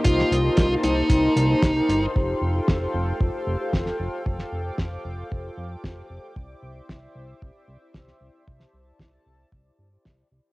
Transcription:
Already playing: A#3 D#5 C6
0.04 C2 D#4 F4 G4 A#4 C5 A5, kick, closed hi-hat
0.19 snare
0.31 C2, closed hi-hat
0.44 D#4 G4 A#4 C5
0.57 C2, kick, snare, closed hi-hat
0.71 D#4 G4 A#4 C5
0.83 C2 D#4, closed hi-hat
1.10 C2 D#4 G4 A#4 C5, kick, closed hi-hat
1.36 C2 D#4 G4 A#4 C5, closed hi-hat
1.49 D#4 G4 A#4 C5
1.63 C2, kick, snare, closed hi-hat
1.75 D#4 G4 A#4 C5
1.89 G1, closed hi-hat
2.15 F1 F4 G4 A4 C5 F5 G5, kick
2.42 F1
2.55 F4 G4 A4 C5
2.68 F1, kick, snare
2.81 F4 G4 A4 C5
2.94 F1
3.20 F1 F4 G4 A4 C5, kick
3.47 F1
3.60 F4 G4 A4 C5
3.73 F1, kick, snare
3.86 snare
4.00 F1 F4 G4 A4 C5
4.26 F1 F4 G4 A4 C5 D6, kick
4.39 snare
4.52 F1
4.65 F4 G4 A4 C5
4.78 F1, kick, snare
4.92 F4 G4 A4 C5
5.05 F1
5.31 F1 F4 G4 A4 C5, kick
5.58 F2
5.71 F4 G4 A4 C5
5.84 F1, kick, snare
6.10 F1 F4 G4 A4 C5
6.36 C2 E4 G4 C5 D5 E5, kick
6.63 C2
6.76 E4 G4 C5 D5
6.89 C2, kick, snare
7.02 E4 G4 C5 D5
7.15 C2
7.41 C2 E4 G4 C5 D5, kick
7.68 C2
7.81 E4 G4 C5 D5
7.94 C2, kick, snare
8.08 snare
8.21 C2 E4 G4 C5 D5
8.47 C2 E4 G4 C5 D5 A5, kick
8.60 snare
8.73 C2
8.86 E4 G4 C5 D5
8.99 C2, kick, snare
9.13 E4 G4 C5 D5
9.26 C2
9.52 C2 E4 G4 C5 D5, kick
9.78 G1
9.92 E4 G4 C5 D5
10.05 C2, kick, snare
10.31 C2 E4 G4 C5 D5

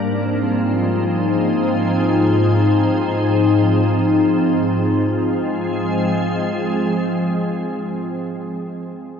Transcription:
Already playing: G#2 F3 A#3 A#4
0.00 C4
0.55 D#4
1.08 G#4
4.94 F3
5.08 G#3
5.19 C4
5.33 G#4

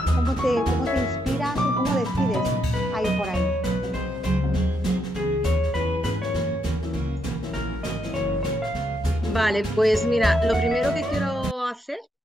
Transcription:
Already playing: F#3 G#3 D#4
0.06 D#2 E3 B3 D#4 G#4 D#6, snare, hi-hat pedal
0.25 E6, snare
0.36 F#2 C#3 E3 A#3 C#4 F#4 C#6, brush sweep, snare
0.55 G#3 A#3 E4 G#5
0.66 E2 C#3 E3 A#3 C#4 F#4 F#5, snare, hi-hat pedal
0.84 C#5 E5, muted upright bass stroke, snare
0.96 F#2 C#3 E3 A#3 C#4 F#4, brush sweep, snare
1.26 A#2 C#3 E3 A#3 C#4 F#4, snare, hi-hat pedal
1.44 snare
1.55 B2 C#3 F#3 B3 C#4 D#4 B4 D6, brush sweep, snare
1.76 B5
1.85 A2 B2 C#3 F#3 B3 D#4 B4 A5, snare, hi-hat pedal
2.04 B5, snare
2.14 G#2 B2 C#3 F#3 B3 D#4 B4 A5, mid tom
2.33 B3 C#4 D#4 D#5 B5, mid tom
2.44 A#2 B2 C#3 F#3 B3 D#4 B4, snare, hi-hat pedal
2.63 kick, crash
2.74 B2 C#3 F#3 B3 D#4 B4, brush sweep, snare
3.04 E2 B2 C#3 F#3 B3 D#4 B4 D#5, snare, hi-hat pedal
3.23 muted upright bass stroke, snare
3.34 D#2 B2 C#3 F#3 B3 D#4 B4 C#5, brush sweep, snare
3.64 B1 B2 C#3 F#3 B3 D#4 B4, snare, hi-hat pedal
3.82 F#3 G#3 C4 D#4 F#4, snare
3.93 C2 C3 F#3 C4 D#4 G#4 C5, brush sweep, snare
4.23 C#2 C3 F#3 C4 D#4 G#4 C5, snare, hi-hat pedal
4.43 F#3 G#3 C4 D#4 F#4
4.54 D#2 C3 F#3 C4 D#4 G#4 C5, brush sweep, snare
4.84 C2 C3 F#3 G#3 C4 D#4 F#4 G#4 C5, snare, hi-hat pedal
5.03 snare
5.14 C#2 C#3 E3 B3 C#4 G#4, brush sweep, snare
5.44 D#2 C#3 E3 B3 C#4 G#4 C#5, snare, hi-hat pedal
5.63 snare
5.74 E2 C#3 E3 G#3 B3 C#4 E4 G#4 B4, brush sweep, snare
6.03 G#2 C#3 E3 B3 C#4 G#4 B4, snare, hi-hat pedal
6.22 E3 F#3 A#3 C#4 E4 C#5, snare
6.34 F#2 C#3 E3 A#3 C#4 F#4, brush sweep, snare
6.63 D#2 C#3 E3 A#3 C#4 F#4, snare, hi-hat pedal
6.83 E3 F#3 A#3 C#4 E4, snare
6.93 C#2 C#3 E3 A#3 C#4 F#4, brush sweep, snare
7.24 B1 C#3 E3 A#3 C#4 F#4, snare, hi-hat pedal
7.42 E3 F#3 A#3 C#4 E4, snare
7.53 A#1 C#3 E3 A#3 C#4 F#4 A#4, brush sweep, snare
7.83 G#1 C#3 E3 A#3 C#4 F#4 D#5, snare, hi-hat pedal
8.03 E3 F#3 A#3 C#4 E4, snare
8.14 F#1 C#3 E3 A#3 C#4 F#4 C#5, brush sweep, snare
8.43 A#1 C#3 E3 A#3 C#4 F#4 C#5, snare, hi-hat pedal
8.62 F5, snare
8.74 C#2 C#3 G#3 B3 F4 G#4, brush sweep, snare
9.04 D#2 C#3 G#3 B3 F4 G#4, snare, hi-hat pedal
9.22 F3 G#3 B3 C#4 F4, snare
9.34 F2 C#3 G#3 B3 F4 G#4, brush sweep, snare
9.64 G#2 C#3 G#3 B3 F4 G#4, snare, hi-hat pedal
9.82 snare
9.93 F#2 C#3 E3 A#3 C#4 F#4 C#5, brush sweep, snare
10.23 D#2 C#3 E3 A#3 C#4 F#4 E5, snare, hi-hat pedal
10.41 F#3 A#3 C#4 E4 F#4, snare
10.52 E2 C#3 E3 A#3 C#4 F#4 F#5, brush sweep, snare
10.71 E5, muted upright bass stroke
10.83 F#2 C#3 E3 F#3 A#3 C#4 E4 F#4, snare, hi-hat pedal
11.01 D#5, snare
11.13 G#2 D#3 F#3 B3 D#4 G#4, brush sweep, snare
11.42 C#2 D#3 F#3 B3 D#4 G#4, snare, hi-hat pedal

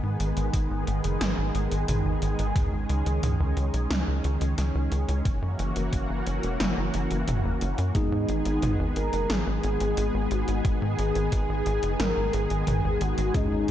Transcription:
Already playing: D#3 G#3 B3 G#4
0.03 G#2
0.20 G#1, closed hi-hat
0.37 G#1, closed hi-hat
0.53 G#1, kick, closed hi-hat
0.71 G#1
0.87 G#1, closed hi-hat
1.04 F#1, closed hi-hat
1.21 G#1, snare, closed hi-hat
1.38 G#1
1.55 G#1, closed hi-hat
1.72 G#1, closed hi-hat
1.88 G#1, closed hi-hat, mid tom
2.05 G#1
2.22 G#1, closed hi-hat
2.39 G#1, closed hi-hat
2.56 C#2 C#4, kick, closed hi-hat, mid tom
2.73 G#1
2.89 C#2, closed hi-hat
3.06 C#2, closed hi-hat
3.23 C#2, closed hi-hat, mid tom
3.40 C#2
3.57 C#2, closed hi-hat
3.74 B1, closed hi-hat
3.91 C#2, snare, closed hi-hat
4.08 C#2
4.24 C#2, closed hi-hat
4.41 C#2, closed hi-hat
4.58 C#2, snare, closed hi-hat
4.75 C#2
4.92 C#2, closed hi-hat
5.08 C#2, closed hi-hat
5.25 F#1 E3 A#3 F#4, kick, closed hi-hat
5.42 F#2
5.59 F#1, closed hi-hat
5.76 F#1, closed hi-hat
5.93 F#1, kick, closed hi-hat
6.09 F#1
6.26 F#1, closed hi-hat
6.43 E1, closed hi-hat
6.60 F#1, snare, closed hi-hat
6.77 F#1
6.94 F#1, closed hi-hat
7.11 F#1, closed hi-hat
7.28 F#1, closed hi-hat, mid tom
7.45 F#1
7.61 F#1, closed hi-hat
7.78 F#2, closed hi-hat
7.95 G#1 D#3 G#3 B3 D#4 G#4, kick, closed hi-hat, mid tom
8.12 G#2
8.29 G#1, closed hi-hat
8.45 G#1, closed hi-hat
8.62 G#1, closed hi-hat, mid tom
8.79 G#1
8.96 G#1 A#4, closed hi-hat
9.13 F#1, closed hi-hat
9.30 G#1 G#4, snare, closed hi-hat
9.47 G#1
9.63 G#1, closed hi-hat
9.80 G#1, closed hi-hat
9.97 G#1, closed hi-hat
10.14 G#1
10.31 G#1 F#4, closed hi-hat
10.48 G#1, closed hi-hat
10.65 G#1 G#4, kick, closed hi-hat
10.82 G#2
10.99 G#1, closed hi-hat
11.15 G#1, closed hi-hat
11.32 G#1 G#4, kick, closed hi-hat
11.49 G#1
11.66 G#1, closed hi-hat
11.83 F#1, closed hi-hat
12.00 G#1 A#4, snare, closed hi-hat
12.17 G#1
12.33 G#1 G#4, closed hi-hat
12.50 G#1, closed hi-hat
12.67 G#1, closed hi-hat, mid tom
12.84 G#1
13.01 G#1 F#4, closed hi-hat
13.18 G#1, closed hi-hat
13.34 C#2 G#3 C#4 D#4 G#4, kick, closed hi-hat, mid tom
13.52 G#1

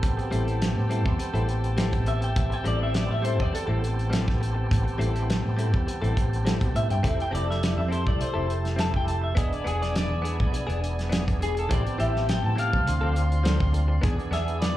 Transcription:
Already playing: B3 C4 G4 A4 G5 A5
0.03 A1, kick, closed hi-hat
0.17 muted clean electric guitar stroke, closed hi-hat
0.31 A1 G3 C4 E4 A4, closed hi-hat
0.46 C4 E4 A4, closed hi-hat
0.62 snare, closed hi-hat
0.75 A2, muted clean electric guitar stroke
0.89 G3 C4 E4 A4, closed hi-hat
1.04 E2, muted clean electric guitar stroke, kick
1.18 muted clean electric guitar stroke, closed hi-hat
1.34 A1 G3 C4 E4 A4, closed hi-hat
1.48 muted clean electric guitar stroke, closed hi-hat
1.64 closed hi-hat
1.77 G3 C4 E4 A4, snare, closed hi-hat
1.92 muted clean electric guitar stroke, kick, closed hi-hat
2.06 E5, muted clean electric guitar stroke, closed hi-hat
2.21 G5, muted clean electric guitar stroke, closed hi-hat
2.35 A1 B3 C4 G4 E5, kick, closed hi-hat
2.50 G5, muted clean electric guitar stroke, closed hi-hat
2.64 A1 G3 C4 E4 A4 D5, closed hi-hat
2.79 C4 E4 A4
2.83 E5
2.94 D5, snare, closed hi-hat
3.09 A2 E5, muted clean electric guitar stroke
3.22 G3 C4 E4 A4 C5, closed hi-hat
3.38 E2 D5, muted clean electric guitar stroke, kick
3.52 A4, muted clean electric guitar stroke, closed hi-hat
3.67 A1 G3 C4 E4 A4
3.81 muted clean electric guitar stroke, closed hi-hat
3.99 closed hi-hat
4.10 G3 C4 E4 A4, snare, closed hi-hat
4.26 muted clean electric guitar stroke, kick, snare
4.40 muted clean electric guitar stroke, closed hi-hat
4.55 muted clean electric guitar stroke
4.71 A1, kick, closed hi-hat
4.84 muted clean electric guitar stroke, closed hi-hat
4.98 A1 G3 C4 E4 A4, closed hi-hat
5.13 C4 E4 A4, closed hi-hat
5.30 snare, closed hi-hat
5.42 A2, muted clean electric guitar stroke
5.57 G3 C4 E4 A4, closed hi-hat
5.72 E2, muted clean electric guitar stroke, kick
5.86 muted clean electric guitar stroke, closed hi-hat
6.02 A1 G3 C4 E4 A4, closed hi-hat
6.16 muted clean electric guitar stroke, kick, closed hi-hat
6.33 closed hi-hat
6.45 G3 C4 E4 A4, snare, closed hi-hat
6.60 B2, muted clean electric guitar stroke, kick, closed hi-hat
6.75 A2 E5, muted clean electric guitar stroke, closed hi-hat
6.90 G2 G5, muted clean electric guitar stroke, closed hi-hat
7.03 F1 A3 C4 E4 G4 A4 C5 E5 A5, kick, closed hi-hat
7.18 G5, muted clean electric guitar stroke, closed hi-hat
7.31 F1 C4 E4 A4 D5, closed hi-hat
7.46 E4 A4
7.50 E5, snare
7.63 D5, snare, closed hi-hat
7.75 F2 E5, muted clean electric guitar stroke
7.88 C4 E4 A4 C5, closed hi-hat
8.05 C2 D5, muted clean electric guitar stroke, kick
8.19 C5, muted clean electric guitar stroke, closed hi-hat
8.34 F1 C4 E4 A4
8.47 muted clean electric guitar stroke, closed hi-hat
8.65 snare, closed hi-hat
8.76 C4 E4 A4 A5, snare, closed hi-hat
8.92 muted clean electric guitar stroke, kick
8.96 G5
9.06 A5, muted clean electric guitar stroke, closed hi-hat
9.22 E5, muted clean electric guitar stroke
9.35 E1 B3 D4 G#4 D5 D#5 G#5, kick, closed hi-hat
9.51 D5, muted clean electric guitar stroke, closed hi-hat
9.64 E1 B3 D4 G#4, closed hi-hat
9.79 D4 G#4 D5, snare, closed hi-hat
9.96 D5, snare, closed hi-hat
10.09 E2, muted clean electric guitar stroke
10.22 B3 D4 G#4, closed hi-hat
10.37 B1, muted clean electric guitar stroke, kick
10.52 muted clean electric guitar stroke, closed hi-hat
10.67 E1 B3 D4 G#4, closed hi-hat
10.80 muted clean electric guitar stroke, closed hi-hat
10.99 snare, closed hi-hat
11.09 B3 D4 G#4, snare, closed hi-hat
11.25 muted clean electric guitar stroke, kick, closed hi-hat
11.40 G#4, muted clean electric guitar stroke, closed hi-hat
11.55 A4, muted clean electric guitar stroke, closed hi-hat
11.69 A1 E3 B3 C4 E4 G4 A4 G5 A5, kick, closed hi-hat
11.73 D5
11.85 muted clean electric guitar stroke, closed hi-hat
11.98 A1 E3 C4 E4 G4 E5, closed hi-hat
12.13 C4 E4 G4, snare
12.29 G5, snare, closed hi-hat
12.42 A2 A5, muted clean electric guitar stroke
12.56 E3 C4 E4 G4 F5, closed hi-hat
12.72 C2, muted clean electric guitar stroke, kick
12.86 D2 C4 D4 F4 D5 F5 C6, muted clean electric guitar stroke, closed hi-hat
13.01 D2 F3 C4 D4 A4
13.15 muted clean electric guitar stroke, closed hi-hat
13.32 closed hi-hat
13.44 F3 C4 D4 A4, snare, closed hi-hat
13.59 muted clean electric guitar stroke, kick
13.73 muted clean electric guitar stroke, closed hi-hat
13.88 muted clean electric guitar stroke
14.01 E2 B3 D4 G#4 E5 G#5, kick, closed hi-hat
14.18 muted clean electric guitar stroke, closed hi-hat
14.31 E2 B3 D4 G#4 E5, snare, closed hi-hat
14.46 D4 G#4, closed hi-hat
14.62 D5, snare, closed hi-hat

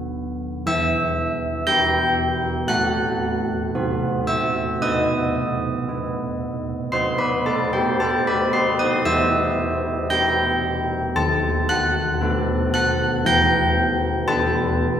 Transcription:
Already playing: D#3 B3 F#4 F#5 F#6
0.66 E3 E5 E6
1.67 B3 G4 G5 G6
2.68 A3 F#5 F#6
3.75 C4 F#4
4.27 E5 E6
4.82 B3 D#5 D#6
5.89 B3
6.92 B3 F#4 C5 C6
7.18 B4 B5
7.46 A4 A5
7.73 G4 G5
8.00 A4 A5
8.27 B4 B5
8.53 C5 C6
8.79 D#5 D#6
9.05 E3 E5 E6
10.10 B3 G4 G5 G6
11.16 D#3 A5
11.69 F#5 F#6
12.21 B3 A4
12.74 F#5 F#6
13.25 E3 G5 G6
14.28 B3 B4 A5

